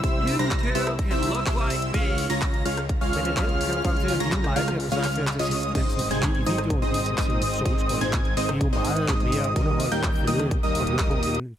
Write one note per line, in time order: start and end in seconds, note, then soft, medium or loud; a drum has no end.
0.00 0.37 C2 loud
0.00 1.90 C3 medium
0.00 1.90 G3 medium
0.00 0.36 G3 medium
0.00 0.36 C4 medium
0.00 1.90 E4 medium
0.00 0.36 E4 medium
0.00 0.36 C5 medium
0.00 0.36 E5 loud
0.00 0.36 E6 loud
0.00 kick loud
0.00 closed hi-hat medium
0.27 open hi-hat loud
0.39 0.73 C2 medium
0.39 0.72 G3 medium
0.39 0.72 C4 medium
0.39 0.72 E4 medium
0.39 0.72 C5 medium
0.39 0.72 A#5 loud
0.39 0.72 A#6 loud
0.39 closed hi-hat medium
0.51 kick loud
0.51 clap loud
0.51 closed hi-hat medium
0.63 closed hi-hat soft
0.75 1.08 C2 loud
0.75 0.88 G3 loud
0.75 0.88 C4 medium
0.75 0.88 E4 medium
0.75 0.88 C5 medium
0.75 0.88 E5 loud
0.75 0.88 E6 loud
0.75 open hi-hat loud
0.87 cross-stick medium
0.87 closed hi-hat medium
0.99 kick loud
0.99 closed hi-hat medium
1.11 1.44 C2 loud
1.11 1.44 G3 medium
1.11 1.44 C4 medium
1.11 1.44 E4 medium
1.11 1.44 C5 medium
1.11 1.44 E5 loud
1.11 1.44 E6 loud
1.23 open hi-hat loud
1.35 closed hi-hat medium
1.46 1.92 C2 loud
1.46 1.91 G3 medium
1.46 1.91 C4 medium
1.46 1.91 E4 medium
1.46 1.91 C5 medium
1.46 1.91 E5 loud
1.46 1.91 E6 loud
1.46 kick loud
1.46 clap loud
1.46 closed hi-hat medium
1.58 closed hi-hat soft
1.70 open hi-hat loud
1.82 closed hi-hat medium
1.94 2.27 C#2 loud
1.94 5.71 C#3 medium
1.94 2.27 G#3 medium
1.94 9.52 G#3 medium
1.94 2.27 C#4 medium
1.94 5.71 F4 medium
1.94 2.27 F4 medium
1.94 2.27 C#5 medium
1.94 2.27 F5 loud
1.94 2.27 F6 loud
1.94 kick loud
1.94 closed hi-hat medium
2.18 open hi-hat loud
2.30 2.63 C#2 medium
2.30 2.63 G#3 medium
2.30 2.63 C#4 medium
2.30 2.63 F4 medium
2.30 2.63 C#5 medium
2.30 2.63 A#5 loud
2.30 2.63 A#6 loud
2.30 closed hi-hat medium
2.42 kick loud
2.42 clap loud
2.42 closed hi-hat medium
2.54 closed hi-hat soft
2.65 2.99 C#2 loud
2.65 2.79 G#3 loud
2.65 2.79 C#4 medium
2.65 2.79 F4 loud
2.65 2.79 C#5 medium
2.65 2.79 F5 loud
2.65 2.79 F6 loud
2.65 open hi-hat loud
2.77 cross-stick medium
2.77 closed hi-hat medium
2.89 kick loud
2.89 closed hi-hat medium
3.01 3.35 C#2 loud
3.01 3.34 G#3 medium
3.01 3.34 C#4 medium
3.01 3.34 F4 medium
3.01 3.34 C#5 medium
3.01 3.34 F5 loud
3.01 3.34 F6 loud
3.13 open hi-hat loud
3.25 closed hi-hat medium
3.37 3.82 C#2 loud
3.37 3.82 G#3 medium
3.37 3.82 C#4 medium
3.37 3.82 F4 medium
3.37 3.82 C#5 medium
3.37 3.82 F5 loud
3.37 3.82 F6 loud
3.37 kick loud
3.37 clap loud
3.37 closed hi-hat medium
3.49 closed hi-hat soft
3.61 open hi-hat loud
3.73 closed hi-hat medium
3.85 4.18 C#2 loud
3.85 4.17 G#3 medium
3.85 4.17 C#4 medium
3.85 4.17 F4 medium
3.85 4.17 C#5 medium
3.85 4.17 F5 loud
3.85 4.17 F6 loud
3.85 kick loud
3.85 closed hi-hat medium
3.96 closed hi-hat soft
4.08 open hi-hat loud
4.20 4.54 C#2 medium
4.20 4.53 G#3 medium
4.20 4.53 C#4 medium
4.20 4.53 F4 medium
4.20 4.53 C#5 medium
4.20 4.53 A#5 loud
4.20 4.53 A#6 loud
4.20 closed hi-hat medium
4.32 kick loud
4.32 clap loud
4.32 closed hi-hat medium
4.44 cross-stick medium
4.44 closed hi-hat soft
4.56 4.89 C#2 loud
4.56 4.69 G#3 loud
4.56 4.69 C#4 medium
4.56 4.69 F4 medium
4.56 4.69 C#5 medium
4.56 4.69 F5 loud
4.56 4.69 F6 loud
4.56 open hi-hat loud
4.68 cross-stick medium
4.68 closed hi-hat medium
4.80 open hi-hat medium
4.92 5.37 C#2 loud
4.92 5.25 G#3 medium
4.92 5.25 C#4 medium
4.92 5.25 F4 medium
4.92 5.25 C#5 medium
4.92 5.25 F5 loud
4.92 5.25 F6 medium
4.92 closed hi-hat soft
5.03 clap medium
5.03 open hi-hat loud
5.16 closed hi-hat medium
5.27 clap loud
5.27 closed hi-hat medium
5.39 5.73 C#2 medium
5.39 5.72 G#3 loud
5.39 5.72 C#4 medium
5.39 5.72 F4 medium
5.39 5.72 C#5 medium
5.39 5.72 D#5 loud
5.39 5.72 D#6 loud
5.39 closed hi-hat soft
5.51 open hi-hat loud
5.63 closed hi-hat medium
5.75 6.08 G#1 loud
5.75 11.40 D#3 medium
5.75 6.08 G#3 medium
5.75 6.08 C4 medium
5.75 9.52 C4 medium
5.75 6.08 D#4 medium
5.75 6.08 C5 medium
5.75 6.08 D#5 loud
5.75 6.08 D#6 medium
5.75 kick loud
5.75 closed hi-hat medium
5.75 crash medium
5.99 open hi-hat loud
6.11 6.44 G#1 medium
6.11 6.44 G#3 medium
6.11 6.44 C4 medium
6.11 6.44 D#4 medium
6.11 6.44 C5 medium
6.11 6.44 G#5 loud
6.11 6.44 G#6 loud
6.11 closed hi-hat medium
6.22 kick loud
6.22 clap loud
6.22 closed hi-hat medium
6.35 closed hi-hat soft
6.46 6.80 G#1 loud
6.46 6.60 G#3 loud
6.46 6.60 C4 medium
6.46 6.60 D#4 medium
6.46 6.60 C5 medium
6.46 6.60 D#5 loud
6.46 6.60 D#6 loud
6.46 open hi-hat loud
6.58 cross-stick medium
6.58 closed hi-hat medium
6.70 kick loud
6.70 closed hi-hat medium
6.82 7.15 G#1 medium
6.82 7.15 G#3 medium
6.82 7.15 C4 medium
6.82 7.15 D#4 medium
6.82 7.15 C5 medium
6.82 7.15 D#5 loud
6.82 7.15 D#6 loud
6.94 open hi-hat loud
7.06 closed hi-hat medium
7.18 7.63 G#1 loud
7.18 7.63 G#3 medium
7.18 7.63 C4 medium
7.18 7.63 D#4 medium
7.18 7.63 C5 medium
7.18 7.63 D#5 loud
7.18 7.63 D#6 loud
7.18 kick loud
7.18 clap loud
7.18 closed hi-hat medium
7.30 closed hi-hat soft
7.42 open hi-hat loud
7.54 closed hi-hat medium
7.65 7.99 G#1 loud
7.65 7.98 G#3 medium
7.65 7.98 C4 medium
7.65 7.98 D#4 medium
7.65 7.98 C5 medium
7.65 7.98 D#5 loud
7.65 7.98 D#6 medium
7.65 kick loud
7.65 closed hi-hat medium
7.89 open hi-hat loud
8.01 8.35 G#1 loud
8.01 8.34 G#3 medium
8.01 8.34 C4 medium
8.01 8.34 D#4 medium
8.01 8.34 C5 medium
8.01 8.34 G#5 loud
8.01 8.34 G#6 loud
8.01 closed hi-hat medium
8.13 kick loud
8.13 clap loud
8.13 closed hi-hat medium
8.25 closed hi-hat soft
8.37 8.70 G#1 loud
8.37 8.50 G#3 loud
8.37 8.50 C4 medium
8.37 8.50 D#4 medium
8.37 8.50 C5 medium
8.37 8.50 D#5 loud
8.37 8.50 D#6 loud
8.37 open hi-hat loud
8.49 cross-stick medium
8.49 closed hi-hat medium
8.61 kick loud
8.61 closed hi-hat medium
8.73 9.06 G#1 loud
8.73 9.06 G#3 medium
8.73 9.06 C4 medium
8.73 9.06 D#4 medium
8.73 9.06 C5 medium
8.73 9.05 D#5 loud
8.73 9.05 D#6 loud
8.85 open hi-hat loud
8.96 closed hi-hat medium
9.08 9.54 G#1 medium
9.08 9.53 G#3 medium
9.08 9.53 C4 medium
9.08 9.53 D#4 medium
9.08 9.53 C5 medium
9.08 9.53 D#5 loud
9.08 9.53 D#6 loud
9.08 kick loud
9.08 clap loud
9.08 closed hi-hat medium
9.20 closed hi-hat soft
9.32 open hi-hat loud
9.44 closed hi-hat medium
9.56 9.89 D#2 loud
9.56 9.89 G3 medium
9.56 9.89 A#3 medium
9.56 11.40 A#3 medium
9.56 9.89 D#4 medium
9.56 11.40 G4 loud
9.56 9.89 A#4 medium
9.56 9.89 D#5 loud
9.56 9.89 D#6 loud
9.56 kick loud
9.56 closed hi-hat medium
9.80 open hi-hat loud
9.92 10.25 D#2 loud
9.92 10.25 G3 loud
9.92 10.25 A#3 medium
9.92 10.25 D#4 medium
9.92 10.25 A#4 medium
9.92 10.25 G5 loud
9.92 10.25 G6 loud
9.92 closed hi-hat medium
10.03 kick loud
10.03 clap loud
10.03 closed hi-hat medium
10.16 closed hi-hat soft
10.27 10.61 D#2 loud
10.27 10.41 G3 loud
10.27 10.41 A#3 medium
10.27 10.41 D#4 medium
10.27 10.41 A#4 medium
10.27 10.41 D#5 loud
10.27 10.41 D#6 loud
10.27 open hi-hat loud
10.39 cross-stick medium
10.39 closed hi-hat medium
10.51 kick loud
10.51 closed hi-hat medium
10.63 10.96 D#2 loud
10.63 10.96 G3 medium
10.63 10.96 A#3 medium
10.63 10.96 D#4 medium
10.63 10.96 A#4 medium
10.63 10.96 D#5 loud
10.63 10.96 D#6 loud
10.75 open hi-hat loud
10.87 closed hi-hat medium
10.99 11.40 D#2 loud
10.99 11.40 G3 medium
10.99 11.40 A#3 medium
10.99 11.40 D#4 medium
10.99 11.40 A#4 medium
10.99 11.40 D#5 loud
10.99 11.40 D#6 loud
10.99 kick loud
10.99 clap loud
10.99 closed hi-hat medium
11.11 closed hi-hat soft
11.23 open hi-hat loud
11.35 closed hi-hat medium